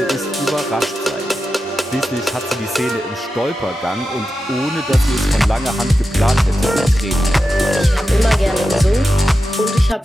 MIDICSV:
0, 0, Header, 1, 9, 480
1, 0, Start_track
1, 0, Tempo, 483871
1, 1054, Time_signature, 4, 2, 24, 8
1, 9840, End_track
2, 0, Start_track
2, 0, Title_t, "Flute"
2, 0, Program_c, 0, 73
2, 0, Note_on_c, 0, 74, 100
2, 291, Note_off_c, 0, 74, 0
2, 2734, Note_on_c, 0, 70, 97
2, 2920, Note_off_c, 0, 70, 0
2, 6574, Note_on_c, 0, 70, 98
2, 6761, Note_off_c, 0, 70, 0
2, 7295, Note_on_c, 0, 74, 100
2, 7973, Note_off_c, 0, 74, 0
2, 9840, End_track
3, 0, Start_track
3, 0, Title_t, "Ambient pad"
3, 0, Program_c, 1, 92
3, 0, Note_on_c, 1, 55, 70
3, 0, Note_on_c, 1, 67, 79
3, 0, Note_on_c, 1, 74, 80
3, 0, Note_on_c, 1, 86, 77
3, 2974, Note_off_c, 1, 74, 0
3, 2974, Note_off_c, 1, 86, 0
3, 2975, Note_off_c, 1, 55, 0
3, 2975, Note_off_c, 1, 67, 0
3, 4896, Note_on_c, 1, 55, 75
3, 4969, Note_on_c, 1, 67, 92
3, 5350, Note_on_c, 1, 74, 83
3, 6111, Note_on_c, 1, 86, 90
3, 9840, Note_off_c, 1, 55, 0
3, 9840, Note_off_c, 1, 67, 0
3, 9840, Note_off_c, 1, 74, 0
3, 9840, Note_off_c, 1, 86, 0
3, 9840, End_track
4, 0, Start_track
4, 0, Title_t, "Analog synth pad"
4, 0, Program_c, 2, 89
4, 0, Note_on_c, 2, 55, 84
4, 0, Note_on_c, 2, 62, 75
4, 0, Note_on_c, 2, 65, 95
4, 4853, Note_off_c, 2, 55, 0
4, 4853, Note_off_c, 2, 62, 0
4, 4853, Note_off_c, 2, 65, 0
4, 4893, Note_on_c, 2, 55, 83
4, 4893, Note_on_c, 2, 62, 76
4, 4893, Note_on_c, 2, 67, 93
4, 9840, Note_off_c, 2, 55, 0
4, 9840, Note_off_c, 2, 62, 0
4, 9840, Note_off_c, 2, 67, 0
4, 9840, End_track
5, 0, Start_track
5, 0, Title_t, "Detuned saw bass"
5, 0, Program_c, 3, 39
5, 4895, Note_on_c, 3, 31, 94
5, 5009, Note_off_c, 3, 31, 0
5, 5030, Note_on_c, 3, 31, 98
5, 5357, Note_off_c, 3, 31, 0
5, 6094, Note_on_c, 3, 31, 97
5, 6557, Note_off_c, 3, 31, 0
5, 7054, Note_on_c, 3, 29, 97
5, 7277, Note_off_c, 3, 29, 0
5, 7431, Note_on_c, 3, 31, 93
5, 7517, Note_off_c, 3, 31, 0
5, 8015, Note_on_c, 3, 34, 94
5, 8369, Note_off_c, 3, 34, 0
5, 8735, Note_on_c, 3, 31, 94
5, 8849, Note_off_c, 3, 31, 0
5, 8870, Note_on_c, 3, 31, 98
5, 9197, Note_off_c, 3, 31, 0
5, 9840, End_track
6, 0, Start_track
6, 0, Title_t, "Wobble bass"
6, 0, Program_c, 4, 39
6, 6574, Note_on_c, 4, 29, 100
6, 6797, Note_off_c, 4, 29, 0
6, 7295, Note_on_c, 4, 31, 99
6, 7409, Note_off_c, 4, 31, 0
6, 7534, Note_on_c, 4, 31, 101
6, 7757, Note_off_c, 4, 31, 0
6, 8390, Note_on_c, 4, 31, 92
6, 8608, Note_off_c, 4, 31, 0
6, 8631, Note_on_c, 4, 34, 100
6, 8717, Note_off_c, 4, 34, 0
6, 9840, End_track
7, 0, Start_track
7, 0, Title_t, "Impact"
7, 0, Program_c, 5, 103
7, 4894, Note_on_c, 5, 60, 73
7, 6814, Note_off_c, 5, 60, 0
7, 9840, End_track
8, 0, Start_track
8, 0, Title_t, "Riser"
8, 0, Program_c, 6, 103
8, 0, Note_on_c, 6, 60, 74
8, 4893, Note_off_c, 6, 60, 0
8, 9840, End_track
9, 0, Start_track
9, 0, Title_t, "Drums"
9, 90, Note_on_c, 9, 42, 90
9, 94, Note_off_c, 9, 42, 0
9, 94, Note_on_c, 9, 38, 64
9, 94, Note_on_c, 9, 42, 63
9, 193, Note_off_c, 9, 38, 0
9, 193, Note_off_c, 9, 42, 0
9, 231, Note_on_c, 9, 42, 35
9, 237, Note_off_c, 9, 42, 0
9, 237, Note_on_c, 9, 42, 43
9, 333, Note_on_c, 9, 46, 100
9, 334, Note_off_c, 9, 46, 0
9, 334, Note_on_c, 9, 46, 78
9, 336, Note_off_c, 9, 42, 0
9, 433, Note_off_c, 9, 46, 0
9, 470, Note_on_c, 9, 38, 59
9, 470, Note_on_c, 9, 42, 50
9, 472, Note_off_c, 9, 38, 0
9, 472, Note_on_c, 9, 38, 34
9, 569, Note_off_c, 9, 42, 0
9, 570, Note_off_c, 9, 38, 0
9, 570, Note_on_c, 9, 38, 120
9, 573, Note_on_c, 9, 46, 60
9, 574, Note_on_c, 9, 42, 79
9, 670, Note_off_c, 9, 38, 0
9, 672, Note_off_c, 9, 46, 0
9, 674, Note_off_c, 9, 42, 0
9, 797, Note_on_c, 9, 42, 69
9, 814, Note_on_c, 9, 38, 72
9, 814, Note_on_c, 9, 46, 95
9, 820, Note_off_c, 9, 38, 0
9, 820, Note_on_c, 9, 38, 44
9, 896, Note_off_c, 9, 42, 0
9, 913, Note_off_c, 9, 46, 0
9, 919, Note_off_c, 9, 38, 0
9, 951, Note_on_c, 9, 42, 53
9, 1050, Note_off_c, 9, 42, 0
9, 1053, Note_on_c, 9, 38, 73
9, 1053, Note_on_c, 9, 42, 67
9, 1056, Note_off_c, 9, 42, 0
9, 1056, Note_on_c, 9, 42, 83
9, 1153, Note_off_c, 9, 38, 0
9, 1155, Note_off_c, 9, 42, 0
9, 1189, Note_on_c, 9, 42, 36
9, 1199, Note_off_c, 9, 42, 0
9, 1199, Note_on_c, 9, 42, 40
9, 1287, Note_off_c, 9, 42, 0
9, 1287, Note_on_c, 9, 42, 70
9, 1292, Note_on_c, 9, 38, 74
9, 1292, Note_on_c, 9, 46, 97
9, 1386, Note_off_c, 9, 42, 0
9, 1392, Note_off_c, 9, 38, 0
9, 1392, Note_off_c, 9, 46, 0
9, 1430, Note_on_c, 9, 42, 50
9, 1529, Note_off_c, 9, 42, 0
9, 1532, Note_on_c, 9, 38, 76
9, 1532, Note_on_c, 9, 42, 68
9, 1535, Note_off_c, 9, 42, 0
9, 1535, Note_on_c, 9, 42, 79
9, 1536, Note_off_c, 9, 38, 0
9, 1536, Note_on_c, 9, 38, 116
9, 1634, Note_off_c, 9, 42, 0
9, 1635, Note_off_c, 9, 38, 0
9, 1773, Note_on_c, 9, 38, 81
9, 1773, Note_on_c, 9, 46, 102
9, 1774, Note_on_c, 9, 42, 64
9, 1872, Note_off_c, 9, 38, 0
9, 1872, Note_off_c, 9, 46, 0
9, 1873, Note_off_c, 9, 42, 0
9, 1910, Note_on_c, 9, 42, 52
9, 2009, Note_off_c, 9, 42, 0
9, 2014, Note_on_c, 9, 38, 83
9, 2014, Note_on_c, 9, 42, 67
9, 2017, Note_off_c, 9, 42, 0
9, 2017, Note_on_c, 9, 42, 84
9, 2113, Note_off_c, 9, 38, 0
9, 2116, Note_off_c, 9, 42, 0
9, 2150, Note_on_c, 9, 42, 37
9, 2247, Note_off_c, 9, 42, 0
9, 2247, Note_on_c, 9, 42, 69
9, 2253, Note_on_c, 9, 38, 83
9, 2253, Note_on_c, 9, 46, 101
9, 2346, Note_off_c, 9, 42, 0
9, 2353, Note_off_c, 9, 38, 0
9, 2353, Note_off_c, 9, 46, 0
9, 2390, Note_on_c, 9, 42, 52
9, 2489, Note_off_c, 9, 42, 0
9, 2490, Note_on_c, 9, 42, 92
9, 2492, Note_on_c, 9, 38, 114
9, 2493, Note_off_c, 9, 38, 0
9, 2493, Note_off_c, 9, 42, 0
9, 2493, Note_on_c, 9, 38, 86
9, 2493, Note_on_c, 9, 42, 68
9, 2592, Note_off_c, 9, 38, 0
9, 2592, Note_off_c, 9, 42, 0
9, 2733, Note_on_c, 9, 38, 89
9, 2733, Note_on_c, 9, 46, 99
9, 2736, Note_on_c, 9, 42, 76
9, 2832, Note_off_c, 9, 38, 0
9, 2832, Note_off_c, 9, 46, 0
9, 2835, Note_off_c, 9, 42, 0
9, 2868, Note_on_c, 9, 42, 45
9, 2870, Note_off_c, 9, 42, 0
9, 2870, Note_on_c, 9, 42, 54
9, 2969, Note_off_c, 9, 42, 0
9, 4890, Note_on_c, 9, 42, 92
9, 4894, Note_off_c, 9, 42, 0
9, 4894, Note_on_c, 9, 36, 122
9, 4894, Note_on_c, 9, 42, 66
9, 4894, Note_on_c, 9, 49, 105
9, 4894, Note_on_c, 9, 70, 65
9, 4993, Note_off_c, 9, 36, 0
9, 4993, Note_off_c, 9, 42, 0
9, 4993, Note_off_c, 9, 49, 0
9, 4993, Note_off_c, 9, 70, 0
9, 5031, Note_on_c, 9, 42, 38
9, 5032, Note_off_c, 9, 42, 0
9, 5032, Note_on_c, 9, 42, 48
9, 5037, Note_on_c, 9, 70, 37
9, 5131, Note_off_c, 9, 42, 0
9, 5134, Note_on_c, 9, 46, 108
9, 5136, Note_off_c, 9, 70, 0
9, 5139, Note_on_c, 9, 42, 76
9, 5233, Note_off_c, 9, 46, 0
9, 5238, Note_off_c, 9, 42, 0
9, 5269, Note_on_c, 9, 70, 81
9, 5270, Note_on_c, 9, 42, 54
9, 5369, Note_off_c, 9, 70, 0
9, 5370, Note_off_c, 9, 42, 0
9, 5371, Note_on_c, 9, 38, 109
9, 5373, Note_on_c, 9, 70, 64
9, 5374, Note_on_c, 9, 36, 118
9, 5374, Note_on_c, 9, 42, 72
9, 5378, Note_off_c, 9, 42, 0
9, 5378, Note_on_c, 9, 39, 126
9, 5378, Note_on_c, 9, 42, 83
9, 5470, Note_off_c, 9, 38, 0
9, 5472, Note_off_c, 9, 70, 0
9, 5473, Note_off_c, 9, 36, 0
9, 5477, Note_off_c, 9, 39, 0
9, 5477, Note_off_c, 9, 42, 0
9, 5513, Note_on_c, 9, 70, 38
9, 5607, Note_on_c, 9, 42, 66
9, 5612, Note_off_c, 9, 70, 0
9, 5614, Note_on_c, 9, 46, 105
9, 5706, Note_off_c, 9, 42, 0
9, 5713, Note_off_c, 9, 46, 0
9, 5750, Note_on_c, 9, 42, 55
9, 5752, Note_on_c, 9, 70, 78
9, 5849, Note_off_c, 9, 70, 0
9, 5849, Note_on_c, 9, 70, 62
9, 5850, Note_off_c, 9, 42, 0
9, 5854, Note_on_c, 9, 36, 115
9, 5854, Note_on_c, 9, 42, 83
9, 5949, Note_off_c, 9, 70, 0
9, 5953, Note_off_c, 9, 36, 0
9, 5954, Note_off_c, 9, 42, 0
9, 5991, Note_on_c, 9, 42, 39
9, 5994, Note_on_c, 9, 70, 38
9, 6090, Note_off_c, 9, 42, 0
9, 6093, Note_off_c, 9, 70, 0
9, 6094, Note_on_c, 9, 46, 104
9, 6096, Note_on_c, 9, 42, 66
9, 6193, Note_off_c, 9, 46, 0
9, 6195, Note_off_c, 9, 42, 0
9, 6230, Note_on_c, 9, 42, 56
9, 6236, Note_on_c, 9, 70, 73
9, 6330, Note_off_c, 9, 42, 0
9, 6333, Note_on_c, 9, 38, 117
9, 6333, Note_on_c, 9, 42, 66
9, 6334, Note_on_c, 9, 36, 123
9, 6335, Note_off_c, 9, 70, 0
9, 6335, Note_on_c, 9, 70, 62
9, 6337, Note_on_c, 9, 39, 125
9, 6339, Note_off_c, 9, 42, 0
9, 6339, Note_on_c, 9, 42, 93
9, 6433, Note_off_c, 9, 38, 0
9, 6434, Note_off_c, 9, 36, 0
9, 6434, Note_off_c, 9, 70, 0
9, 6436, Note_off_c, 9, 39, 0
9, 6438, Note_off_c, 9, 42, 0
9, 6467, Note_on_c, 9, 70, 37
9, 6566, Note_off_c, 9, 70, 0
9, 6571, Note_on_c, 9, 42, 74
9, 6573, Note_on_c, 9, 46, 106
9, 6670, Note_off_c, 9, 42, 0
9, 6672, Note_off_c, 9, 46, 0
9, 6708, Note_on_c, 9, 42, 40
9, 6710, Note_off_c, 9, 42, 0
9, 6710, Note_on_c, 9, 42, 55
9, 6714, Note_on_c, 9, 70, 82
9, 6808, Note_off_c, 9, 70, 0
9, 6808, Note_on_c, 9, 70, 69
9, 6809, Note_off_c, 9, 42, 0
9, 6814, Note_on_c, 9, 42, 67
9, 6815, Note_on_c, 9, 36, 119
9, 6819, Note_off_c, 9, 42, 0
9, 6819, Note_on_c, 9, 42, 80
9, 6907, Note_off_c, 9, 70, 0
9, 6914, Note_off_c, 9, 36, 0
9, 6918, Note_off_c, 9, 42, 0
9, 6950, Note_on_c, 9, 42, 37
9, 6950, Note_on_c, 9, 70, 40
9, 7049, Note_off_c, 9, 42, 0
9, 7049, Note_off_c, 9, 70, 0
9, 7051, Note_on_c, 9, 42, 64
9, 7054, Note_on_c, 9, 46, 112
9, 7151, Note_off_c, 9, 42, 0
9, 7153, Note_off_c, 9, 46, 0
9, 7191, Note_on_c, 9, 42, 52
9, 7191, Note_on_c, 9, 70, 78
9, 7286, Note_off_c, 9, 42, 0
9, 7286, Note_on_c, 9, 42, 84
9, 7289, Note_on_c, 9, 38, 106
9, 7290, Note_off_c, 9, 70, 0
9, 7291, Note_on_c, 9, 70, 63
9, 7294, Note_off_c, 9, 42, 0
9, 7294, Note_on_c, 9, 36, 119
9, 7294, Note_on_c, 9, 42, 67
9, 7298, Note_on_c, 9, 39, 127
9, 7388, Note_off_c, 9, 38, 0
9, 7390, Note_off_c, 9, 70, 0
9, 7394, Note_off_c, 9, 36, 0
9, 7394, Note_off_c, 9, 42, 0
9, 7397, Note_off_c, 9, 39, 0
9, 7429, Note_on_c, 9, 38, 51
9, 7433, Note_on_c, 9, 70, 42
9, 7528, Note_off_c, 9, 38, 0
9, 7531, Note_on_c, 9, 42, 65
9, 7532, Note_off_c, 9, 70, 0
9, 7534, Note_on_c, 9, 46, 110
9, 7630, Note_off_c, 9, 42, 0
9, 7633, Note_off_c, 9, 46, 0
9, 7666, Note_on_c, 9, 70, 79
9, 7671, Note_on_c, 9, 42, 51
9, 7765, Note_off_c, 9, 70, 0
9, 7768, Note_off_c, 9, 42, 0
9, 7768, Note_on_c, 9, 42, 82
9, 7774, Note_off_c, 9, 42, 0
9, 7774, Note_on_c, 9, 36, 120
9, 7774, Note_on_c, 9, 42, 67
9, 7775, Note_on_c, 9, 70, 69
9, 7873, Note_off_c, 9, 42, 0
9, 7874, Note_off_c, 9, 36, 0
9, 7874, Note_off_c, 9, 70, 0
9, 7911, Note_on_c, 9, 42, 37
9, 7912, Note_on_c, 9, 70, 39
9, 7915, Note_on_c, 9, 39, 38
9, 8010, Note_off_c, 9, 42, 0
9, 8011, Note_off_c, 9, 70, 0
9, 8012, Note_on_c, 9, 46, 75
9, 8014, Note_off_c, 9, 39, 0
9, 8014, Note_off_c, 9, 46, 0
9, 8014, Note_on_c, 9, 46, 112
9, 8113, Note_off_c, 9, 46, 0
9, 8147, Note_on_c, 9, 70, 88
9, 8151, Note_on_c, 9, 42, 53
9, 8154, Note_on_c, 9, 38, 43
9, 8246, Note_off_c, 9, 70, 0
9, 8249, Note_off_c, 9, 38, 0
9, 8249, Note_off_c, 9, 42, 0
9, 8249, Note_on_c, 9, 38, 109
9, 8249, Note_on_c, 9, 42, 94
9, 8254, Note_on_c, 9, 36, 120
9, 8254, Note_on_c, 9, 70, 66
9, 8255, Note_on_c, 9, 46, 64
9, 8258, Note_on_c, 9, 39, 123
9, 8348, Note_off_c, 9, 38, 0
9, 8348, Note_off_c, 9, 42, 0
9, 8354, Note_off_c, 9, 36, 0
9, 8354, Note_off_c, 9, 46, 0
9, 8354, Note_off_c, 9, 70, 0
9, 8358, Note_off_c, 9, 39, 0
9, 8392, Note_on_c, 9, 42, 37
9, 8393, Note_on_c, 9, 70, 40
9, 8491, Note_off_c, 9, 42, 0
9, 8492, Note_off_c, 9, 70, 0
9, 8494, Note_on_c, 9, 38, 46
9, 8494, Note_on_c, 9, 46, 111
9, 8499, Note_on_c, 9, 42, 64
9, 8594, Note_off_c, 9, 38, 0
9, 8594, Note_off_c, 9, 46, 0
9, 8598, Note_off_c, 9, 42, 0
9, 8630, Note_on_c, 9, 70, 78
9, 8632, Note_on_c, 9, 42, 55
9, 8729, Note_off_c, 9, 70, 0
9, 8731, Note_off_c, 9, 42, 0
9, 8731, Note_on_c, 9, 42, 90
9, 8732, Note_on_c, 9, 70, 63
9, 8734, Note_on_c, 9, 36, 124
9, 8736, Note_off_c, 9, 42, 0
9, 8736, Note_on_c, 9, 42, 65
9, 8831, Note_off_c, 9, 70, 0
9, 8834, Note_off_c, 9, 36, 0
9, 8835, Note_off_c, 9, 42, 0
9, 8863, Note_on_c, 9, 42, 41
9, 8871, Note_on_c, 9, 70, 44
9, 8872, Note_off_c, 9, 42, 0
9, 8872, Note_on_c, 9, 42, 35
9, 8970, Note_off_c, 9, 70, 0
9, 8971, Note_off_c, 9, 42, 0
9, 8975, Note_on_c, 9, 46, 113
9, 8981, Note_on_c, 9, 42, 70
9, 9074, Note_off_c, 9, 46, 0
9, 9080, Note_off_c, 9, 42, 0
9, 9112, Note_on_c, 9, 42, 50
9, 9113, Note_on_c, 9, 70, 83
9, 9211, Note_off_c, 9, 42, 0
9, 9211, Note_on_c, 9, 38, 120
9, 9212, Note_off_c, 9, 70, 0
9, 9214, Note_on_c, 9, 36, 119
9, 9215, Note_on_c, 9, 42, 65
9, 9217, Note_off_c, 9, 42, 0
9, 9217, Note_on_c, 9, 42, 93
9, 9219, Note_on_c, 9, 39, 126
9, 9221, Note_on_c, 9, 70, 68
9, 9310, Note_off_c, 9, 38, 0
9, 9313, Note_off_c, 9, 36, 0
9, 9316, Note_off_c, 9, 42, 0
9, 9318, Note_off_c, 9, 39, 0
9, 9320, Note_off_c, 9, 70, 0
9, 9353, Note_on_c, 9, 70, 44
9, 9452, Note_off_c, 9, 70, 0
9, 9455, Note_on_c, 9, 42, 73
9, 9455, Note_on_c, 9, 46, 112
9, 9554, Note_off_c, 9, 42, 0
9, 9555, Note_off_c, 9, 46, 0
9, 9592, Note_on_c, 9, 42, 51
9, 9593, Note_on_c, 9, 70, 88
9, 9691, Note_off_c, 9, 42, 0
9, 9692, Note_off_c, 9, 70, 0
9, 9694, Note_on_c, 9, 42, 81
9, 9695, Note_on_c, 9, 36, 121
9, 9696, Note_off_c, 9, 42, 0
9, 9696, Note_on_c, 9, 42, 63
9, 9697, Note_on_c, 9, 70, 75
9, 9794, Note_off_c, 9, 36, 0
9, 9795, Note_off_c, 9, 42, 0
9, 9796, Note_off_c, 9, 70, 0
9, 9840, End_track
0, 0, End_of_file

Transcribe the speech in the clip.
ist, überrascht sein. Schließlich hat sie die Szene im Stolpergang und ohne dass sie es von langer Hand geplant hätte, betreten. Ich habe immer gerne gesungen und ich habe